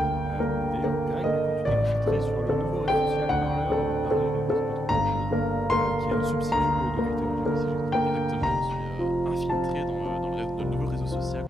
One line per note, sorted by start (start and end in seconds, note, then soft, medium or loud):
0.00 1.69 G1 soft
0.00 0.38 D2 soft
0.00 0.40 D3 soft
0.00 0.40 A#3 soft
0.00 0.40 A#4 soft
0.00 1.25 G5 medium
0.00 1.69 A5 medium
0.40 0.79 D3 soft
0.40 0.79 A#3 soft
0.40 0.79 A#4 soft
0.84 1.22 D3 soft
0.84 1.23 A#3 soft
0.84 1.22 A#4 soft
1.24 1.62 D3 soft
1.24 1.63 A#3 soft
1.24 1.63 A#4 soft
1.24 1.66 D#5 medium
1.65 2.06 A1 medium
1.65 2.88 D5 medium
2.06 2.43 D3 soft
2.06 2.44 C4 soft
2.06 2.44 A4 soft
2.48 2.86 D3 soft
2.48 2.85 C4 soft
2.48 2.86 A4 soft
2.88 3.26 D3 soft
2.88 3.27 C4 soft
2.88 3.26 A4 soft
2.88 3.29 G5 medium
3.29 3.68 D2 medium
3.29 4.89 F#5 medium
3.70 4.05 D3 soft
3.70 4.06 C4 soft
3.70 4.06 A4 soft
4.10 4.46 D3 soft
4.10 4.46 C4 soft
4.10 4.46 A4 soft
4.49 4.85 D3 soft
4.49 4.86 C4 soft
4.49 4.86 A4 soft
4.89 5.28 G1 medium
4.89 5.69 A#5 medium
5.31 5.66 D3 soft
5.31 5.67 A#3 soft
5.31 5.67 A#4 soft
5.70 6.07 D3 soft
5.70 6.08 A#3 soft
5.70 6.08 A#4 soft
5.70 6.54 C6 medium
6.11 6.50 D3 soft
6.11 6.50 A#3 soft
6.11 6.50 A#4 soft
6.52 6.98 D2 medium
6.52 7.94 A#5 medium
6.97 7.41 D3 soft
6.97 7.42 A#3 soft
6.97 7.42 A#4 soft
7.45 7.90 D3 soft
7.45 7.90 A#3 soft
7.45 7.90 A#4 soft
7.92 8.42 D3 soft
7.92 8.42 A#3 soft
7.92 8.42 A#4 soft
7.92 8.44 G5 medium
8.41 8.95 F1 soft
8.41 9.51 A#5 medium
8.99 9.48 F3 soft
8.99 9.49 C4 soft
8.99 9.49 F4 soft
9.50 10.01 F3 soft
9.50 10.02 C4 soft
9.50 10.02 F4 soft
9.50 11.47 A5 medium
10.05 10.55 F3 soft
10.05 10.55 C4 soft
10.05 10.55 F4 soft
10.60 11.11 C2 soft
11.12 11.47 F3 soft
11.12 11.47 C4 soft
11.12 11.47 F4 soft